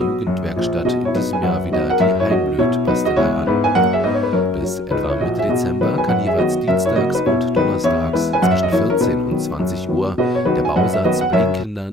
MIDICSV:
0, 0, Header, 1, 2, 480
1, 0, Start_track
1, 0, Key_signature, 5, "major"
1, 0, Tempo, 291545
1, 1404, Time_signature, 4, 2, 24, 8
1, 19159, End_track
2, 0, Start_track
2, 0, Title_t, "Upright piano"
2, 0, Program_c, 0, 0
2, 0, Note_on_c, 0, 54, 37
2, 0, Note_on_c, 0, 59, 44
2, 0, Note_on_c, 0, 66, 45
2, 0, Note_on_c, 0, 75, 62
2, 0, Note_on_c, 0, 83, 58
2, 0, Note_on_c, 0, 87, 73
2, 235, Note_off_c, 0, 54, 0
2, 240, Note_off_c, 0, 59, 0
2, 249, Note_off_c, 0, 66, 0
2, 440, Note_on_c, 0, 42, 60
2, 850, Note_off_c, 0, 42, 0
2, 924, Note_on_c, 0, 46, 61
2, 937, Note_on_c, 0, 34, 63
2, 972, Note_off_c, 0, 87, 0
2, 1174, Note_off_c, 0, 83, 0
2, 1181, Note_off_c, 0, 75, 0
2, 1308, Note_off_c, 0, 46, 0
2, 1316, Note_off_c, 0, 34, 0
2, 1397, Note_on_c, 0, 47, 59
2, 1398, Note_on_c, 0, 75, 72
2, 1422, Note_on_c, 0, 66, 53
2, 1658, Note_off_c, 0, 75, 0
2, 1695, Note_off_c, 0, 66, 0
2, 1732, Note_on_c, 0, 73, 69
2, 1760, Note_on_c, 0, 64, 52
2, 1808, Note_off_c, 0, 47, 0
2, 1872, Note_off_c, 0, 73, 0
2, 1891, Note_on_c, 0, 54, 41
2, 1892, Note_on_c, 0, 59, 41
2, 1897, Note_on_c, 0, 71, 69
2, 1900, Note_off_c, 0, 64, 0
2, 1910, Note_on_c, 0, 63, 55
2, 2149, Note_off_c, 0, 71, 0
2, 2153, Note_off_c, 0, 54, 0
2, 2154, Note_off_c, 0, 59, 0
2, 2180, Note_off_c, 0, 63, 0
2, 2190, Note_on_c, 0, 80, 73
2, 2210, Note_on_c, 0, 71, 51
2, 2339, Note_off_c, 0, 80, 0
2, 2349, Note_on_c, 0, 42, 59
2, 2353, Note_off_c, 0, 71, 0
2, 2362, Note_on_c, 0, 78, 69
2, 2378, Note_on_c, 0, 71, 52
2, 2763, Note_off_c, 0, 42, 0
2, 2771, Note_off_c, 0, 78, 0
2, 2818, Note_off_c, 0, 71, 0
2, 2826, Note_on_c, 0, 54, 37
2, 2839, Note_on_c, 0, 63, 42
2, 2843, Note_on_c, 0, 59, 46
2, 2844, Note_on_c, 0, 75, 83
2, 2846, Note_on_c, 0, 66, 63
2, 3095, Note_off_c, 0, 54, 0
2, 3101, Note_off_c, 0, 75, 0
2, 3105, Note_off_c, 0, 63, 0
2, 3108, Note_off_c, 0, 59, 0
2, 3127, Note_off_c, 0, 66, 0
2, 3129, Note_on_c, 0, 78, 91
2, 3149, Note_on_c, 0, 70, 64
2, 3288, Note_off_c, 0, 78, 0
2, 3293, Note_on_c, 0, 42, 70
2, 3294, Note_off_c, 0, 70, 0
2, 3303, Note_on_c, 0, 76, 92
2, 3318, Note_on_c, 0, 70, 69
2, 3570, Note_off_c, 0, 76, 0
2, 3603, Note_off_c, 0, 70, 0
2, 3624, Note_on_c, 0, 73, 85
2, 3638, Note_on_c, 0, 64, 64
2, 3714, Note_off_c, 0, 42, 0
2, 3776, Note_off_c, 0, 73, 0
2, 3788, Note_on_c, 0, 75, 82
2, 3791, Note_on_c, 0, 54, 42
2, 3798, Note_off_c, 0, 64, 0
2, 3798, Note_on_c, 0, 58, 39
2, 3802, Note_on_c, 0, 61, 49
2, 3811, Note_on_c, 0, 66, 66
2, 4059, Note_off_c, 0, 54, 0
2, 4064, Note_off_c, 0, 58, 0
2, 4067, Note_off_c, 0, 61, 0
2, 4203, Note_off_c, 0, 75, 0
2, 4253, Note_on_c, 0, 47, 81
2, 4254, Note_off_c, 0, 66, 0
2, 4261, Note_on_c, 0, 73, 91
2, 4279, Note_on_c, 0, 64, 69
2, 4675, Note_off_c, 0, 47, 0
2, 4680, Note_off_c, 0, 73, 0
2, 4728, Note_on_c, 0, 59, 57
2, 4729, Note_off_c, 0, 64, 0
2, 4729, Note_on_c, 0, 54, 48
2, 4733, Note_on_c, 0, 71, 95
2, 4752, Note_on_c, 0, 63, 74
2, 5002, Note_off_c, 0, 59, 0
2, 5003, Note_off_c, 0, 54, 0
2, 5004, Note_off_c, 0, 71, 0
2, 5028, Note_on_c, 0, 75, 96
2, 5040, Note_off_c, 0, 63, 0
2, 5048, Note_on_c, 0, 66, 71
2, 5196, Note_off_c, 0, 75, 0
2, 5211, Note_on_c, 0, 73, 95
2, 5220, Note_on_c, 0, 40, 69
2, 5222, Note_off_c, 0, 66, 0
2, 5230, Note_on_c, 0, 64, 77
2, 5243, Note_on_c, 0, 56, 72
2, 5615, Note_off_c, 0, 40, 0
2, 5629, Note_off_c, 0, 56, 0
2, 5634, Note_off_c, 0, 73, 0
2, 5684, Note_off_c, 0, 64, 0
2, 5709, Note_on_c, 0, 44, 78
2, 5715, Note_on_c, 0, 71, 76
2, 5733, Note_on_c, 0, 64, 55
2, 5739, Note_on_c, 0, 59, 74
2, 5978, Note_off_c, 0, 71, 0
2, 5993, Note_on_c, 0, 80, 97
2, 6012, Note_off_c, 0, 64, 0
2, 6014, Note_on_c, 0, 71, 69
2, 6100, Note_off_c, 0, 44, 0
2, 6118, Note_off_c, 0, 59, 0
2, 6159, Note_off_c, 0, 80, 0
2, 6177, Note_on_c, 0, 78, 110
2, 6183, Note_on_c, 0, 42, 72
2, 6186, Note_off_c, 0, 71, 0
2, 6194, Note_on_c, 0, 70, 82
2, 6205, Note_on_c, 0, 58, 67
2, 6448, Note_off_c, 0, 78, 0
2, 6472, Note_on_c, 0, 76, 82
2, 6482, Note_off_c, 0, 70, 0
2, 6482, Note_on_c, 0, 68, 57
2, 6577, Note_off_c, 0, 42, 0
2, 6590, Note_off_c, 0, 58, 0
2, 6639, Note_off_c, 0, 76, 0
2, 6644, Note_on_c, 0, 44, 66
2, 6648, Note_on_c, 0, 75, 82
2, 6660, Note_off_c, 0, 68, 0
2, 6683, Note_on_c, 0, 59, 64
2, 6801, Note_off_c, 0, 75, 0
2, 6817, Note_on_c, 0, 73, 69
2, 6966, Note_off_c, 0, 73, 0
2, 6969, Note_on_c, 0, 71, 68
2, 7046, Note_off_c, 0, 44, 0
2, 7069, Note_off_c, 0, 59, 0
2, 7121, Note_off_c, 0, 71, 0
2, 7127, Note_on_c, 0, 42, 56
2, 7127, Note_on_c, 0, 70, 76
2, 7150, Note_on_c, 0, 61, 55
2, 7553, Note_off_c, 0, 42, 0
2, 7605, Note_off_c, 0, 61, 0
2, 7613, Note_on_c, 0, 54, 39
2, 7629, Note_on_c, 0, 61, 41
2, 7887, Note_off_c, 0, 54, 0
2, 7899, Note_off_c, 0, 61, 0
2, 7961, Note_off_c, 0, 70, 0
2, 8081, Note_on_c, 0, 37, 59
2, 8081, Note_on_c, 0, 71, 75
2, 8102, Note_on_c, 0, 63, 52
2, 8359, Note_off_c, 0, 71, 0
2, 8384, Note_on_c, 0, 73, 63
2, 8396, Note_off_c, 0, 63, 0
2, 8413, Note_on_c, 0, 64, 47
2, 8510, Note_off_c, 0, 37, 0
2, 8555, Note_off_c, 0, 73, 0
2, 8558, Note_on_c, 0, 34, 55
2, 8562, Note_on_c, 0, 46, 52
2, 8568, Note_on_c, 0, 75, 75
2, 8587, Note_off_c, 0, 64, 0
2, 8588, Note_on_c, 0, 66, 52
2, 8843, Note_off_c, 0, 75, 0
2, 8875, Note_on_c, 0, 76, 74
2, 8880, Note_off_c, 0, 66, 0
2, 8895, Note_on_c, 0, 68, 54
2, 8962, Note_off_c, 0, 34, 0
2, 8965, Note_off_c, 0, 46, 0
2, 9037, Note_on_c, 0, 47, 61
2, 9041, Note_off_c, 0, 76, 0
2, 9044, Note_on_c, 0, 75, 75
2, 9059, Note_on_c, 0, 66, 57
2, 9068, Note_off_c, 0, 68, 0
2, 9468, Note_off_c, 0, 47, 0
2, 9472, Note_off_c, 0, 75, 0
2, 9520, Note_off_c, 0, 66, 0
2, 9559, Note_on_c, 0, 51, 41
2, 9562, Note_on_c, 0, 54, 39
2, 9566, Note_on_c, 0, 71, 75
2, 9575, Note_on_c, 0, 59, 42
2, 9579, Note_on_c, 0, 63, 56
2, 9825, Note_off_c, 0, 71, 0
2, 9826, Note_off_c, 0, 51, 0
2, 9828, Note_off_c, 0, 54, 0
2, 9838, Note_off_c, 0, 59, 0
2, 9844, Note_on_c, 0, 80, 73
2, 9857, Note_off_c, 0, 63, 0
2, 9859, Note_on_c, 0, 71, 59
2, 10006, Note_off_c, 0, 71, 0
2, 10006, Note_on_c, 0, 42, 55
2, 10007, Note_off_c, 0, 80, 0
2, 10025, Note_on_c, 0, 78, 81
2, 10031, Note_on_c, 0, 71, 58
2, 10293, Note_off_c, 0, 78, 0
2, 10322, Note_off_c, 0, 71, 0
2, 10322, Note_on_c, 0, 76, 78
2, 10346, Note_on_c, 0, 68, 62
2, 10433, Note_off_c, 0, 42, 0
2, 10486, Note_off_c, 0, 76, 0
2, 10501, Note_on_c, 0, 54, 43
2, 10502, Note_on_c, 0, 51, 41
2, 10509, Note_on_c, 0, 75, 88
2, 10514, Note_off_c, 0, 68, 0
2, 10515, Note_on_c, 0, 59, 49
2, 10525, Note_on_c, 0, 66, 63
2, 10773, Note_off_c, 0, 54, 0
2, 10774, Note_off_c, 0, 51, 0
2, 10783, Note_off_c, 0, 59, 0
2, 10926, Note_off_c, 0, 75, 0
2, 10974, Note_off_c, 0, 66, 0
2, 10991, Note_on_c, 0, 76, 87
2, 10996, Note_on_c, 0, 42, 64
2, 11013, Note_on_c, 0, 70, 65
2, 11257, Note_off_c, 0, 76, 0
2, 11287, Note_on_c, 0, 73, 83
2, 11294, Note_off_c, 0, 70, 0
2, 11301, Note_on_c, 0, 64, 59
2, 11410, Note_off_c, 0, 42, 0
2, 11449, Note_off_c, 0, 73, 0
2, 11452, Note_on_c, 0, 49, 42
2, 11453, Note_on_c, 0, 75, 92
2, 11462, Note_on_c, 0, 54, 46
2, 11471, Note_off_c, 0, 64, 0
2, 11471, Note_on_c, 0, 58, 49
2, 11488, Note_on_c, 0, 66, 65
2, 11726, Note_off_c, 0, 75, 0
2, 11727, Note_off_c, 0, 49, 0
2, 11733, Note_off_c, 0, 54, 0
2, 11740, Note_off_c, 0, 58, 0
2, 11768, Note_on_c, 0, 71, 82
2, 11771, Note_off_c, 0, 66, 0
2, 11788, Note_on_c, 0, 63, 56
2, 11929, Note_off_c, 0, 71, 0
2, 11954, Note_on_c, 0, 73, 85
2, 11955, Note_off_c, 0, 63, 0
2, 11958, Note_on_c, 0, 47, 71
2, 11980, Note_on_c, 0, 64, 65
2, 12369, Note_off_c, 0, 73, 0
2, 12371, Note_off_c, 0, 47, 0
2, 12422, Note_off_c, 0, 64, 0
2, 12444, Note_on_c, 0, 51, 50
2, 12452, Note_on_c, 0, 71, 96
2, 12453, Note_on_c, 0, 59, 46
2, 12456, Note_on_c, 0, 54, 46
2, 12469, Note_on_c, 0, 63, 63
2, 12710, Note_off_c, 0, 51, 0
2, 12716, Note_off_c, 0, 59, 0
2, 12718, Note_off_c, 0, 54, 0
2, 12859, Note_off_c, 0, 71, 0
2, 12900, Note_on_c, 0, 40, 76
2, 12906, Note_off_c, 0, 63, 0
2, 12909, Note_on_c, 0, 73, 102
2, 12920, Note_on_c, 0, 64, 69
2, 13320, Note_off_c, 0, 40, 0
2, 13326, Note_off_c, 0, 73, 0
2, 13371, Note_off_c, 0, 64, 0
2, 13391, Note_on_c, 0, 71, 79
2, 13396, Note_on_c, 0, 52, 48
2, 13402, Note_on_c, 0, 56, 51
2, 13405, Note_on_c, 0, 59, 47
2, 13421, Note_on_c, 0, 64, 63
2, 13656, Note_off_c, 0, 71, 0
2, 13664, Note_off_c, 0, 52, 0
2, 13668, Note_off_c, 0, 56, 0
2, 13670, Note_off_c, 0, 59, 0
2, 13697, Note_off_c, 0, 64, 0
2, 13719, Note_on_c, 0, 80, 91
2, 13742, Note_on_c, 0, 71, 72
2, 13867, Note_off_c, 0, 80, 0
2, 13867, Note_on_c, 0, 42, 88
2, 13873, Note_on_c, 0, 78, 102
2, 13892, Note_off_c, 0, 71, 0
2, 14015, Note_on_c, 0, 76, 87
2, 14016, Note_off_c, 0, 78, 0
2, 14166, Note_off_c, 0, 76, 0
2, 14207, Note_on_c, 0, 75, 88
2, 14284, Note_off_c, 0, 42, 0
2, 14344, Note_off_c, 0, 75, 0
2, 14354, Note_on_c, 0, 52, 49
2, 14359, Note_on_c, 0, 54, 51
2, 14362, Note_on_c, 0, 73, 93
2, 14377, Note_on_c, 0, 64, 70
2, 14380, Note_on_c, 0, 58, 49
2, 14622, Note_off_c, 0, 52, 0
2, 14622, Note_off_c, 0, 73, 0
2, 14625, Note_off_c, 0, 54, 0
2, 14641, Note_off_c, 0, 58, 0
2, 14651, Note_on_c, 0, 70, 89
2, 14655, Note_off_c, 0, 64, 0
2, 14670, Note_on_c, 0, 61, 63
2, 14810, Note_off_c, 0, 70, 0
2, 14825, Note_on_c, 0, 47, 64
2, 14830, Note_on_c, 0, 71, 74
2, 14835, Note_off_c, 0, 61, 0
2, 14843, Note_on_c, 0, 63, 53
2, 15243, Note_off_c, 0, 47, 0
2, 15326, Note_on_c, 0, 51, 40
2, 15329, Note_on_c, 0, 54, 39
2, 15342, Note_on_c, 0, 59, 43
2, 15590, Note_off_c, 0, 51, 0
2, 15592, Note_off_c, 0, 54, 0
2, 15602, Note_off_c, 0, 59, 0
2, 15799, Note_on_c, 0, 42, 55
2, 16210, Note_off_c, 0, 42, 0
2, 16274, Note_on_c, 0, 51, 39
2, 16276, Note_on_c, 0, 54, 38
2, 16295, Note_on_c, 0, 59, 44
2, 16318, Note_off_c, 0, 71, 0
2, 16521, Note_off_c, 0, 63, 0
2, 16541, Note_off_c, 0, 51, 0
2, 16543, Note_off_c, 0, 54, 0
2, 16556, Note_off_c, 0, 59, 0
2, 16757, Note_on_c, 0, 47, 61
2, 16763, Note_on_c, 0, 75, 80
2, 16781, Note_on_c, 0, 66, 60
2, 16788, Note_on_c, 0, 71, 66
2, 17022, Note_off_c, 0, 75, 0
2, 17041, Note_on_c, 0, 73, 77
2, 17056, Note_off_c, 0, 66, 0
2, 17059, Note_off_c, 0, 71, 0
2, 17169, Note_off_c, 0, 47, 0
2, 17203, Note_off_c, 0, 73, 0
2, 17207, Note_on_c, 0, 51, 38
2, 17213, Note_on_c, 0, 71, 78
2, 17219, Note_on_c, 0, 54, 38
2, 17223, Note_on_c, 0, 59, 39
2, 17230, Note_on_c, 0, 66, 64
2, 17236, Note_on_c, 0, 63, 57
2, 17481, Note_off_c, 0, 51, 0
2, 17484, Note_off_c, 0, 71, 0
2, 17490, Note_off_c, 0, 54, 0
2, 17493, Note_off_c, 0, 59, 0
2, 17519, Note_off_c, 0, 66, 0
2, 17522, Note_off_c, 0, 63, 0
2, 17532, Note_on_c, 0, 80, 78
2, 17689, Note_off_c, 0, 80, 0
2, 17714, Note_on_c, 0, 42, 67
2, 17722, Note_on_c, 0, 78, 79
2, 17733, Note_on_c, 0, 75, 62
2, 17743, Note_on_c, 0, 71, 63
2, 17981, Note_off_c, 0, 78, 0
2, 18001, Note_on_c, 0, 76, 78
2, 18011, Note_off_c, 0, 75, 0
2, 18016, Note_off_c, 0, 71, 0
2, 18126, Note_off_c, 0, 42, 0
2, 18163, Note_off_c, 0, 76, 0
2, 18170, Note_on_c, 0, 51, 45
2, 18184, Note_on_c, 0, 75, 85
2, 18190, Note_on_c, 0, 59, 51
2, 18194, Note_on_c, 0, 54, 47
2, 18199, Note_on_c, 0, 71, 74
2, 18207, Note_on_c, 0, 66, 63
2, 18443, Note_off_c, 0, 51, 0
2, 18450, Note_off_c, 0, 75, 0
2, 18457, Note_off_c, 0, 59, 0
2, 18458, Note_on_c, 0, 78, 92
2, 18460, Note_off_c, 0, 54, 0
2, 18483, Note_off_c, 0, 71, 0
2, 18487, Note_off_c, 0, 66, 0
2, 18629, Note_off_c, 0, 78, 0
2, 18650, Note_on_c, 0, 42, 76
2, 18656, Note_on_c, 0, 76, 97
2, 18670, Note_on_c, 0, 73, 68
2, 18675, Note_on_c, 0, 70, 64
2, 19072, Note_off_c, 0, 42, 0
2, 19075, Note_off_c, 0, 76, 0
2, 19122, Note_off_c, 0, 73, 0
2, 19125, Note_off_c, 0, 70, 0
2, 19159, End_track
0, 0, End_of_file